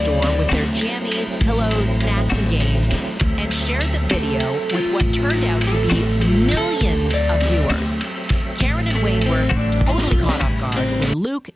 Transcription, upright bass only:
Already playing: D2
0.51 D2
1.41 A1
2.31 A1
2.92 D3
3.21 D2
4.13 D2
5.01 A1
5.91 A1
6.52 D3
6.82 D2
7.69 D2
8.61 A1
9.52 A1
10.12 B1
10.41 A1

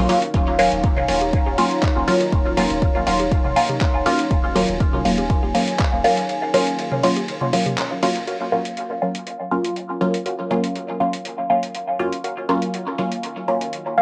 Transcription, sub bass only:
0.34 D#1
0.72 D#1
1.08 D#1
1.46 D#1
1.96 D#1
2.33 D#1
2.70 D#1
3.07 D#1
3.45 D#1
3.94 D#1
4.31 D#1
4.69 D#1
5.05 D#1
5.43 D#1
5.93 D#1

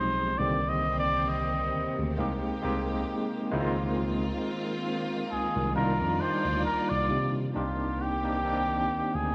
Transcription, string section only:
Already playing: A#2 G#3 D#4 G4
0.37 C3 G3 A#3 C4
2.17 G#3 G4
3.51 D#3 C4 F4
5.75 F4 D5
7.54 D#3 A#3 C4 G4

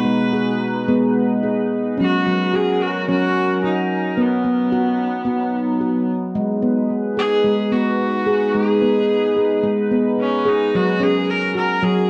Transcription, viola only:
Already playing: B4
2.00 F#4
2.55 G#4
2.82 F#4
3.09 F#4
3.65 D#4
4.21 B3
7.18 G#4
7.72 F#4
8.53 G#4
10.20 C#4
10.48 D#4
10.76 F#4
11.03 G#4
11.30 A#4
11.56 A#4
11.83 G#4

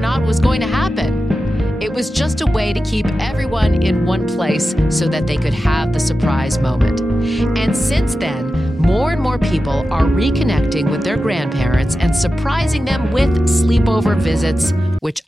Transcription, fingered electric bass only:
Already playing: A#1
0.14 D#2
0.44 G#1
0.72 G#1
1.01 G#1
1.45 G#1
2.16 D#2
2.46 G#1
3.04 G#1
3.33 G#1
3.47 F1
3.62 D#2
3.90 A#1
4.78 D#3
5.21 A#1
5.36 A#1
5.50 G#2
5.65 G#2
5.79 A#1
6.23 D#2
6.51 A#1
6.81 G#1
7.10 G#1
7.38 G#1
7.81 G#1
8.54 D#2
8.84 G#1
9.41 G#1
9.70 G#1
9.84 F1
10.00 C#2
10.28 G#1
11.16 C#3
11.58 G#1
11.74 G#1
11.88 F2
12.03 F2
12.17 G#1
12.61 C#2
12.90 C#2
13.19 D#2
13.77 G#2
14.05 F#2
14.20 C#2
14.63 F#2

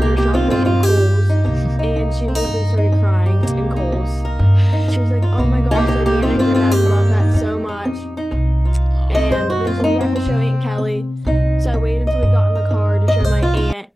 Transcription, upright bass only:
Already playing: C2
0.47 G2
1.45 C2
2.44 G2
3.40 C2
4.39 G2
5.37 C2
6.35 G2
7.34 F2
8.32 C2
9.30 F#2
10.26 C3
11.25 C2
12.22 G2
13.20 C2

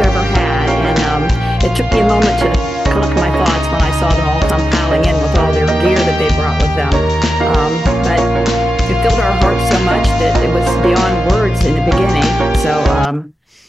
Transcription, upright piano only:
Already playing: C#4 F4 A#4 C#5 F5
0.36 A#2 C#4 F4 A#4 C#5 F5
0.67 C#4 F4 A#4 C#5 F5
0.84 C#4 F4 A#4 C#5 F5
1.92 C#4 F4 A#4 C#5 F5
2.41 C#4 F4 A#4 C#5 F5
2.85 C#3 C#4 D#4 G#4 C#5 D#5
3.17 C#4 D#4 G#4 C#5 D#5
3.34 C#4 D#4 G#4 C#5 D#5
4.42 C#4 D#4 G#4 C#5 D#5
4.91 C#4 D#4 G#4 C#5 D#5
5.36 D#3 A#3 D#4 G4 A#4 D#5
5.68 A#3 D#4 G4 A#4 D#5
5.85 A#3 D#4 G4 A#4 D#5
6.92 A#3 D#4 G4 A#4 C#5
7.40 A#3 D#4 G4 A#4 F5
7.86 A#2 A#3 C#4 F4 A#4 C#5
8.17 A#3 C#4 F4 A#4 C#5
8.35 A#3 C#4 F4 A#4 C#5
9.41 A#3 C#4 F4 A#4 C#5
9.90 A#3 C#4 F4 A#4 D#5
10.34 A#2 A#3 C#4 F4 A#4 D#5
10.66 A#3 C#4 F4 A#4 C5
10.83 A#3 C#4 F4 A#4 C#5
11.91 A#3 C#4 F4 A#4 C#5
12.39 A#3 C#4 F4 A#4 C#5
12.85 C#3 G#3 C#4 D#4 G#4 C#5

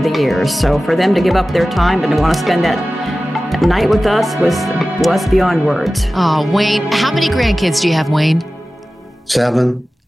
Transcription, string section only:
Already playing: C#3 G#3 B3 D#4 E4
1.30 D3 A3 C#4 F#4
3.64 G3 E4 F#4
5.98 C#3 F#3 A3 E4 G#4

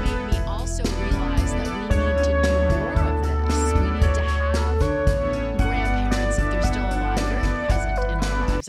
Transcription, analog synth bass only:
0.05 E1
0.32 E1
1.11 E1
1.38 E1
1.91 D2
2.69 D3
2.96 D2
3.75 D2
4.01 D2
4.80 D3
5.07 A1
5.59 G1
6.38 G1
6.64 G1
7.43 G1
7.69 G1
8.48 G1

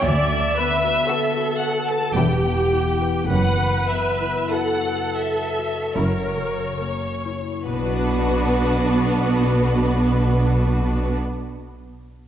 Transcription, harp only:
Already playing: F#3 F#4 F#5
0.07 D3
0.32 D4
0.58 B3
0.84 F#4
1.09 B4
1.37 F#4
1.63 F#5
1.90 B4
2.17 E3
2.45 B3
2.72 E4
3.01 B4
3.30 F#2
3.60 C#3
3.89 B3
4.21 E4
4.53 F#4
4.86 B4
5.22 E5
5.58 F#4
5.96 F#2
6.36 C#3
6.80 A#3
7.25 E4
7.65 B2
7.73 B3
7.80 D4
7.86 F#4
7.94 D5

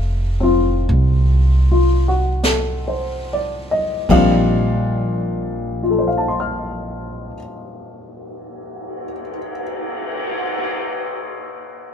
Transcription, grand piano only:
Already playing: F#3 A3 C4 D#4 A4 F5
0.40 C4 F4
1.71 F4
2.08 F#4
2.44 A4
2.88 C5
3.33 D5
3.71 D#5
4.09 A#2 F3 G3 C4 D4 F5
5.83 F4
5.90 A4
5.99 C5
6.08 F5
6.18 A5
6.28 C6
6.40 F6

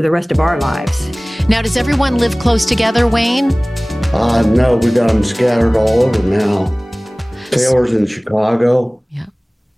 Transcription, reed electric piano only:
0.34 F#3 A3 D4 E4 A4
0.73 F#3 C#4 D4 E4 A4
0.99 F#3 C#4 D4 E4 F#4
1.39 F#3 C#4 D4 E4 A4
1.78 F#3 C#4 D4 E4 C#5
2.05 F#3 C#4 D4 E4 C#5
2.44 F#3 C#4 D4 E4 A4
2.84 F#3 C#4 D4 E4 A4
3.10 F#3 C#4 D4 E4 F#4
3.49 F#3 C#4 D4 E4 A4
3.90 F#3 C#4 D4 E4 C#5
4.16 F#3 C#4 D4 E4 C#5
4.55 G3 B3 D4 F#4 A4
4.95 G3 B3 D4 F#4 A4
5.21 G3 B3 D4 F#4 A4
5.61 G3 B3 D4 F#4 A4
6.00 G3 B3 D4 F#4 D5
6.26 G3 B3 D4 F#4 D5
6.65 G3 B3 D4 A4 F#5
7.05 G3 B3 D4 F#4 A4
7.32 G3 B3 D4 F#4 A4
7.71 G3 B3 D4 F#4 A4
8.10 G3 B3 D4 F#4 D5
8.36 G3 B3 D4 F#4 D5

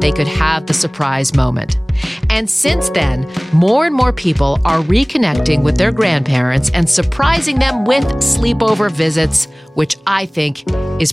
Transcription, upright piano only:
0.00 F#3 F#4
0.04 A4 C#5
2.65 F#3 F#4
2.70 A4 C5
2.79 C#5
5.32 B2 B3
5.37 A4 D#5
7.57 G#5
7.69 D#5 F#5
7.89 F#5 A5
7.98 C#3 B3
8.02 F4 C#5
10.66 F#3 F#4
10.71 A4 C#5

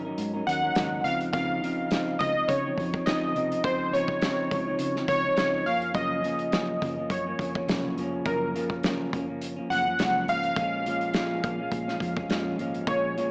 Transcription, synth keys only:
0.47 F#5
1.04 F5
1.33 F5
2.19 D#5
2.48 C#5
3.06 D#5
3.65 C5
3.93 C#5
5.08 C#5
5.66 F5
5.95 D#5
7.11 C#5
8.26 A#4
9.70 F#5
10.29 F5
12.88 C#5

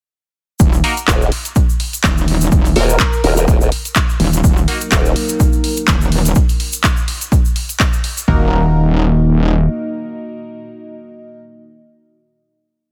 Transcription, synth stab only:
0.84 A#3 D#4 F#4 A#4
2.76 A#3 D#4 F#4 A#4
4.68 A#3 D#4 F#4 A#4
8.28 A#3 D#4 F#4 A#4

